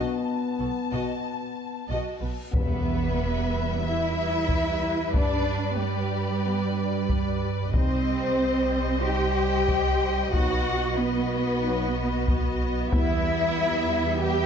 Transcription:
0.00 1.85 B3 medium
0.00 0.25 F#4 soft
0.00 0.25 D#5 soft
0.00 2.35 A5 soft
0.00 reverse cymbal soft
0.59 0.68 B1 soft
0.59 0.67 B2 soft
0.59 0.68 F#4 soft
0.59 0.67 A4 soft
0.91 1.00 B1 soft
0.91 1.01 B2 soft
0.91 1.22 F#4 soft
0.91 1.22 D#5 soft
1.89 1.97 B1 soft
1.89 1.97 B2 soft
1.89 2.20 F#4 soft
1.89 2.20 D#5 soft
2.21 2.30 B1 soft
2.21 2.30 B2 soft
2.21 2.29 F#4 soft
2.21 2.29 B4 soft
2.52 3.48 E2 medium
2.52 5.10 E2 soft
2.52 2.76 G3 soft
2.52 7.69 G3 medium
2.52 2.75 B3 soft
2.52 3.80 B3 medium
2.52 7.69 B4 soft
2.52 5.10 E5 soft
2.52 taiko medium
2.52 sub drop medium
2.56 3.81 B4 medium
3.83 4.06 G3 soft
3.83 4.06 B3 soft
3.83 5.14 E4 medium
3.83 5.15 E5 medium
4.49 taiko medium
5.14 7.70 G2 soft
5.14 5.38 G3 soft
5.14 5.38 B3 soft
5.14 5.78 D4 medium
5.14 5.78 D5 medium
5.14 7.71 D5 soft
5.14 taiko medium
5.78 7.42 G3 medium
5.78 7.38 G4 medium
6.45 6.68 G3 soft
6.45 6.68 B3 medium
7.09 taiko medium
7.73 10.34 C2 soft
7.73 7.96 G3 soft
7.73 10.30 G3 medium
7.73 9.00 C4 medium
7.73 7.97 D#4 medium
7.73 9.00 C5 medium
7.73 10.30 C5 medium
7.73 12.90 D#5 soft
7.73 taiko medium
9.03 9.26 G3 medium
9.03 9.26 D#4 medium
9.03 10.33 G4 medium
9.03 10.31 G5 medium
9.68 taiko medium
10.32 12.88 B1 medium
10.32 10.56 F#3 medium
10.32 14.45 B3 medium
10.32 10.55 D#4 medium
10.32 10.97 F#4 medium
10.32 12.93 F#4 medium
10.32 10.97 F#5 medium
10.32 taiko medium
10.98 12.61 B3 medium
10.98 12.60 B4 medium
11.62 11.85 F#3 medium
11.62 11.85 D#4 medium
12.28 taiko medium
12.91 14.45 E2 medium
12.91 13.14 G3 medium
12.91 14.45 G3 medium
12.91 13.14 B3 medium
12.91 14.19 E4 medium
12.91 14.45 E5 medium
12.91 14.19 E5 medium
12.91 taiko medium
14.22 14.45 G3 medium
14.22 14.45 B3 medium
14.22 14.45 G4 medium
14.22 14.45 G5 medium

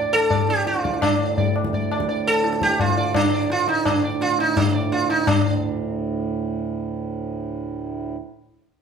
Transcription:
0.00 1.02 D2 medium
0.00 1.02 A2 medium
0.00 0.11 D5 soft
0.13 0.49 A4 loud
0.30 0.47 D5 soft
0.30 tabla na medium
0.30 tabla ge medium
0.49 0.67 G4 loud
0.49 tabla te medium
0.67 1.00 F4 medium
0.67 tabla te medium
0.76 tabla te medium
0.84 1.01 D5 soft
0.84 tabla ke medium
0.94 tabla te medium
1.02 5.25 D2 medium
1.02 5.25 A2 medium
1.02 1.52 D4 medium
1.02 tabla na loud
1.02 tabla ge loud
1.38 1.54 D5 soft
1.38 tabla tin medium
1.38 tabla ge medium
1.56 tabla na medium
1.65 tabla ke medium
1.73 1.90 D5 soft
1.73 tabla tin medium
1.73 tabla ge medium
1.91 2.08 D5 soft
1.91 tabla na medium
2.00 tabla ke medium
2.09 2.25 D5 soft
2.09 tabla tin medium
2.27 2.62 A4 loud
2.44 tabla te medium
2.53 tabla te medium
2.62 2.80 G4 loud
2.62 tabla ke medium
2.70 tabla te medium
2.80 3.17 F4 loud
2.80 tabla na medium
2.80 tabla ge medium
2.97 3.14 D5 soft
2.97 tabla te medium
3.14 3.48 D4 loud
3.14 tabla na loud
3.14 tabla ge loud
3.33 3.50 D5 soft
3.50 3.68 F4 loud
3.50 tabla te medium
3.68 3.86 D#4 medium
3.68 tabla te medium
3.85 4.02 D4 medium
3.85 tabla na loud
3.85 tabla ge medium
4.04 4.20 D5 soft
4.21 4.40 F4 loud
4.21 tabla te medium
4.39 4.57 D#4 medium
4.39 tabla te medium
4.57 4.73 D4 medium
4.57 tabla na medium
4.57 tabla ge medium
4.75 4.91 D5 soft
4.92 5.10 F4 medium
4.92 tabla te medium
5.10 5.28 D#4 medium
5.10 tabla te medium
5.26 8.17 D2 medium
5.26 8.17 A2 medium
5.26 6.29 D4 medium
5.26 tabla na loud
5.26 tabla ge loud

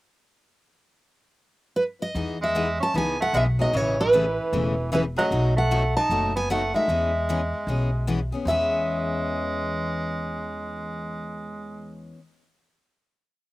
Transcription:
1.76 1.83 B4 medium
2.02 2.38 D#5 medium
2.15 2.78 E2 medium
2.15 2.37 E3 medium
2.15 2.37 B3 medium
2.15 2.37 D#4 medium
2.15 2.37 G#4 medium
2.42 2.78 G#3 medium
2.42 2.82 E5 medium
2.55 2.66 E3 medium
2.55 2.66 B3 medium
2.55 2.67 D#4 medium
2.55 2.67 G#4 medium
2.80 2.94 C#4 medium
2.80 2.96 A5 loud
2.94 3.28 C#2 medium
2.94 3.16 E3 medium
2.94 3.16 B3 medium
2.94 3.18 B3 medium
2.94 3.16 D#4 medium
2.94 3.16 G#4 medium
2.94 3.19 G#5 medium
3.20 3.33 A3 medium
3.20 3.36 F#5 medium
3.33 3.67 B1 medium
3.33 3.45 E3 medium
3.33 3.45 G#3 medium
3.33 3.45 B3 medium
3.33 3.46 D#4 medium
3.33 3.46 G#4 medium
3.33 3.43 E5 medium
3.59 3.76 F#3 medium
3.59 3.74 B3 soft
3.59 3.74 D#4 soft
3.59 3.73 G#4 medium
3.59 3.77 D#5 medium
3.73 4.36 A1 medium
3.73 3.95 C#3 medium
3.73 3.95 E3 medium
3.73 3.99 E3 medium
3.73 3.95 A3 medium
3.73 3.95 C#4 medium
3.73 3.95 G#4 medium
3.73 4.00 C#5 medium
4.00 4.89 E3 medium
4.00 4.93 B4 medium
4.13 4.24 C#3 medium
4.13 4.24 E3 medium
4.13 4.24 A3 medium
4.13 4.25 C#4 medium
4.13 4.25 G#4 medium
4.52 5.15 E1 medium
4.52 4.74 C#3 medium
4.52 4.74 E3 medium
4.52 4.74 A3 medium
4.52 4.74 C#4 medium
4.52 4.74 G#4 medium
4.92 5.03 C#3 medium
4.92 5.03 E3 medium
4.92 5.03 A3 medium
4.92 5.04 C#4 medium
4.92 5.04 G#4 medium
4.92 5.01 B4 medium
5.16 5.54 F#3 medium
5.16 5.31 A3 soft
5.16 5.31 C#4 soft
5.16 5.31 G#4 medium
5.16 5.54 D#5 medium
5.31 5.94 B1 medium
5.31 5.52 B2 medium
5.31 5.53 F#3 medium
5.31 5.53 A3 medium
5.31 5.53 D#4 medium
5.31 5.53 F#4 medium
5.57 5.93 A3 medium
5.57 5.94 F#5 medium
5.71 5.82 B2 medium
5.71 5.82 F#3 medium
5.71 5.82 A3 medium
5.71 5.82 D#4 medium
5.71 5.82 F#4 medium
5.96 6.32 D#4 medium
5.96 6.36 A5 loud
6.09 6.73 F#1 medium
6.09 6.31 B2 medium
6.09 6.32 F#3 medium
6.09 6.32 A3 medium
6.09 6.32 D#4 medium
6.09 6.32 F#4 medium
6.36 6.49 B3 medium
6.36 6.49 G#5 medium
6.50 6.61 B2 medium
6.50 6.61 F#3 medium
6.50 6.73 A3 medium
6.50 6.61 A3 medium
6.50 6.61 D#4 medium
6.50 6.61 F#4 medium
6.50 6.73 F#5 medium
6.74 8.28 G#3 medium
6.74 6.89 A3 soft
6.74 6.89 D#4 soft
6.74 6.88 F#4 medium
6.74 8.28 E5 medium
6.88 7.51 E2 medium
6.88 7.10 E3 medium
6.88 7.10 B3 medium
6.88 7.10 C#4 medium
6.88 7.10 G#4 medium
7.29 7.40 E3 medium
7.29 7.40 B3 medium
7.29 7.40 C#4 loud
7.29 7.40 G#4 medium
7.67 8.30 B1 medium
7.67 7.89 E3 medium
7.67 7.89 B3 medium
7.67 7.89 C#4 medium
7.67 7.89 G#4 medium
8.07 8.18 E3 medium
8.07 8.18 B3 medium
8.07 8.19 C#4 medium
8.07 8.19 G#4 medium
8.32 8.47 B3 soft
8.32 8.47 C#4 soft
8.32 8.46 G#4 soft
8.45 12.12 E2 medium
8.45 12.17 E3 medium
8.45 12.13 G#3 medium
8.45 12.19 B3 medium
8.45 12.20 C#4 medium
8.45 12.14 E5 medium
8.50 12.21 G#4 medium

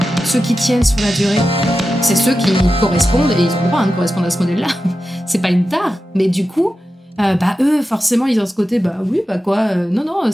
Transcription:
0.00 1.33 C#3 medium
0.00 1.35 F3 medium
0.00 1.36 A#3 medium
0.00 1.37 C4 medium
0.00 snare medium
0.17 snare medium
0.17 closed hi-hat medium
0.57 closed hi-hat medium
0.82 kick medium
0.98 open hi-hat medium
1.36 1.56 C#3 medium
1.36 1.57 F3 medium
1.36 1.57 A#3 medium
1.36 closed hi-hat medium
1.41 1.58 C4 medium
1.58 2.54 C#3 medium
1.58 2.55 F3 medium
1.63 2.57 A#3 medium
1.63 snare soft
1.67 2.58 C#4 medium
1.79 snare loud
1.79 closed hi-hat medium
2.19 closed hi-hat medium
2.44 snare soft
2.55 2.83 C3 medium
2.59 2.85 F3 medium
2.59 kick medium
2.63 2.87 G#3 medium
2.68 2.90 C4 medium
2.95 7.11 C3 medium
2.99 7.15 F3 medium
2.99 kick loud
3.03 7.20 G#3 medium
3.08 7.24 C4 medium

